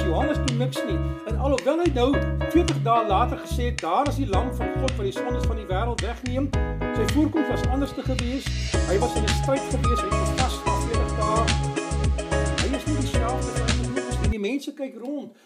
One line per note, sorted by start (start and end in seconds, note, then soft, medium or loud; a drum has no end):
0.00 0.22 C#2 loud
0.20 0.48 D#4 medium
0.20 0.48 E4 medium
0.20 0.48 C#5 medium
0.35 0.44 C#2 medium
0.48 0.67 C#3 loud
0.48 finger snap loud
0.75 1.30 D#4 medium
0.75 1.30 E4 medium
0.75 1.30 C#5 loud
0.90 1.09 C#2 medium
1.31 1.49 C#2 medium
1.58 finger snap loud
1.86 2.04 B1 medium
1.86 finger snap medium
2.13 2.42 C#2 loud
2.13 2.27 D#4 medium
2.13 2.28 E4 medium
2.13 2.28 C#5 loud
2.41 2.68 D#4 medium
2.41 2.68 E4 medium
2.41 2.68 C#5 medium
2.55 2.64 C#2 medium
2.68 2.87 C#3 loud
2.68 finger snap loud
2.95 3.50 E4 medium
2.95 3.50 D#5 medium
2.95 3.50 E5 loud
3.10 3.29 C#2 medium
3.51 3.70 C#2 medium
3.78 finger snap loud
4.06 4.25 A1 medium
4.06 finger snap medium
4.33 4.62 B1 loud
4.33 4.48 C#4 medium
4.33 4.48 D#4 medium
4.33 4.48 B4 medium
4.33 kick loud
4.60 4.88 C#4 medium
4.60 4.88 D#4 medium
4.60 4.88 F#4 medium
4.76 4.84 B1 medium
4.88 5.07 B2 loud
4.88 finger snap loud
4.88 kick loud
5.16 5.70 C#4 medium
5.16 5.70 D#4 medium
5.16 5.70 B4 loud
5.30 5.49 B1 medium
5.44 kick loud
5.71 5.90 B1 medium
5.99 finger snap loud
5.99 kick loud
6.26 6.45 F#1 medium
6.26 finger snap medium
6.53 6.82 G#1 loud
6.53 6.68 B3 medium
6.53 6.68 D#4 medium
6.53 6.68 G#4 medium
6.53 kick loud
6.81 7.08 B3 medium
6.81 7.08 D#4 medium
6.81 7.08 G#4 medium
6.96 7.04 G#1 medium
7.09 7.27 G#2 medium
7.09 finger snap loud
7.09 kick loud
7.36 7.90 B3 medium
7.36 7.90 D#4 medium
7.36 7.91 G#4 loud
7.51 7.60 G#1 medium
7.64 7.83 G#1 medium
7.64 kick loud
7.64 reverse cymbal medium
7.91 muted fingered electric bass stroke soft
8.06 8.15 B1 medium
8.19 finger snap loud
8.19 kick loud
8.46 8.65 B1 medium
8.46 finger snap medium
8.73 9.03 C#2 loud
8.73 13.10 E3 medium
8.73 13.10 C#4 medium
8.73 9.28 D#4 medium
8.73 8.99 E4 medium
8.73 9.28 E4 medium
8.73 13.10 G#4 medium
8.73 8.99 G#4 medium
8.73 9.28 C#5 loud
8.73 9.00 D#5 medium
8.73 kick loud
8.73 crash loud
8.73 impact medium
8.73 shaker medium
8.88 closed hi-hat medium
8.88 shaker medium
9.01 9.27 G#5 medium
9.01 muted clean electric guitar stroke soft
9.01 open hi-hat medium
9.01 shaker medium
9.16 9.25 C#2 medium
9.16 9.27 E4 medium
9.16 9.28 G#4 medium
9.16 9.28 D#5 medium
9.16 closed hi-hat medium
9.16 shaker medium
9.29 9.48 C#3 loud
9.29 9.80 G#5 medium
9.29 muted clean electric guitar stroke soft
9.29 kick loud
9.29 snare loud
9.29 clap loud
9.29 shaker medium
9.43 muted clean electric guitar stroke soft
9.43 closed hi-hat medium
9.43 shaker medium
9.56 9.73 E4 medium
9.56 9.70 G#4 medium
9.56 9.70 D#5 medium
9.56 open hi-hat medium
9.56 shaker soft
9.71 9.90 C#2 medium
9.71 muted clean electric guitar stroke soft
9.71 closed hi-hat medium
9.71 shaker medium
9.84 10.12 D#6 loud
9.84 muted clean electric guitar stroke soft
9.84 kick loud
9.84 shaker medium
9.98 10.10 E4 medium
9.98 10.10 G#4 medium
9.98 10.10 D#5 medium
9.98 closed hi-hat medium
9.98 shaker medium
10.11 10.30 C#2 loud
10.11 10.28 E4 medium
10.11 10.53 E4 medium
10.11 10.25 G#4 medium
10.11 10.53 D#5 medium
10.11 10.25 D#5 medium
10.11 10.53 E5 medium
10.11 10.68 C#6 loud
10.11 open hi-hat medium
10.11 shaker medium
10.26 muted clean electric guitar stroke soft
10.26 closed hi-hat medium
10.26 shaker medium
10.39 muted clean electric guitar stroke soft
10.39 kick loud
10.39 snare medium
10.39 clap loud
10.39 shaker medium
10.53 muted clean electric guitar stroke medium
10.53 closed hi-hat medium
10.53 shaker medium
10.66 10.85 B1 medium
10.66 10.83 E4 medium
10.66 10.80 G#4 loud
10.66 10.80 D#5 loud
10.66 10.95 B5 medium
10.66 open hi-hat medium
10.66 shaker medium
10.81 muted clean electric guitar stroke medium
10.81 closed hi-hat medium
10.81 shaker medium
10.94 11.23 C#2 loud
10.94 11.48 D#4 medium
10.94 11.19 E4 medium
10.94 11.48 E4 medium
10.94 11.20 G#4 medium
10.94 11.48 C#5 medium
10.94 11.20 D#5 medium
10.94 11.20 C#6 loud
10.94 kick loud
10.94 shaker medium
11.09 closed hi-hat medium
11.09 shaker medium
11.21 11.50 C#6 loud
11.21 muted clean electric guitar stroke medium
11.21 open hi-hat medium
11.21 shaker medium
11.36 11.45 C#2 medium
11.36 11.47 E4 medium
11.36 11.48 G#4 medium
11.36 11.48 D#5 medium
11.36 closed hi-hat medium
11.36 shaker medium
11.49 11.68 C#3 loud
11.49 12.83 G#5 medium
11.49 kick loud
11.49 snare loud
11.49 clap loud
11.49 shaker medium
11.63 muted clean electric guitar stroke soft
11.63 closed hi-hat medium
11.63 shaker medium
11.76 11.93 E4 medium
11.76 11.90 G#4 medium
11.76 11.90 D#5 medium
11.76 open hi-hat medium
11.76 shaker medium
11.91 12.10 C#2 medium
11.91 muted clean electric guitar stroke soft
11.91 closed hi-hat medium
11.91 shaker medium
12.04 muted clean electric guitar stroke soft
12.04 kick loud
12.04 shaker medium
12.18 12.30 E4 medium
12.18 12.31 G#4 medium
12.18 12.30 D#5 medium
12.18 closed hi-hat medium
12.18 shaker medium
12.31 12.50 C#2 medium
12.31 12.73 D#4 loud
12.31 12.48 E4 medium
12.31 12.73 E4 medium
12.31 12.46 G#4 loud
12.31 12.73 C#5 loud
12.31 12.45 D#5 medium
12.31 open hi-hat medium
12.31 shaker medium
12.46 muted clean electric guitar stroke soft
12.46 closed hi-hat medium
12.46 shaker medium
12.59 muted clean electric guitar stroke soft
12.59 kick loud
12.59 snare loud
12.59 clap loud
12.59 shaker medium
12.73 12.85 E4 medium
12.73 12.86 G#4 medium
12.73 12.86 D#5 medium
12.73 closed hi-hat medium
12.73 shaker medium
12.86 13.05 A1 medium
12.86 13.00 E4 medium
12.86 13.00 G#4 medium
12.86 13.00 D#5 medium
12.86 open hi-hat medium
12.86 shaker medium
13.01 muted clean electric guitar stroke soft
13.01 closed hi-hat medium
13.01 shaker medium
13.14 13.43 B1 loud
13.14 14.32 C#3 medium
13.14 14.32 B3 medium
13.14 13.68 C#4 medium
13.14 13.68 D#4 medium
13.14 13.39 F#4 medium
13.14 14.32 F#4 medium
13.14 13.69 B4 loud
13.14 13.40 C#5 loud
13.14 13.40 D#5 medium
13.14 kick loud
13.14 shaker medium
13.29 closed hi-hat medium
13.29 shaker medium
13.41 muted clean electric guitar stroke soft
13.41 open hi-hat medium
13.41 shaker medium
13.56 13.65 B1 medium
13.56 13.68 F#4 medium
13.56 13.68 C#5 medium
13.56 13.68 D#5 medium
13.56 closed hi-hat medium
13.56 shaker medium
13.69 13.88 B2 loud
13.69 muted clean electric guitar stroke soft
13.69 kick loud
13.69 snare loud
13.69 clap loud
13.69 shaker medium
13.83 muted clean electric guitar stroke soft
13.83 closed hi-hat medium
13.83 shaker medium
13.96 14.13 F#4 medium
13.96 14.11 C#5 medium
13.96 14.10 D#5 medium
13.96 open hi-hat medium
13.96 shaker medium
14.11 14.30 B1 medium
14.11 muted clean electric guitar stroke soft
14.11 closed hi-hat medium
14.11 shaker medium
14.24 muted clean electric guitar stroke soft
14.24 kick loud
14.24 shaker medium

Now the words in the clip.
Johannes doen niks nie. En alhoewel hy nou 40 dae later gesê het daar is die lam van God wat die sondes van die wêreld wegneem, sy voorkoms was anders te gewees. Hy was in 'n stryd gewees. Hy het gevas na 40 dae. Hy is nie dieselfde vir hy gedoop is nie. En die mense kyk rond.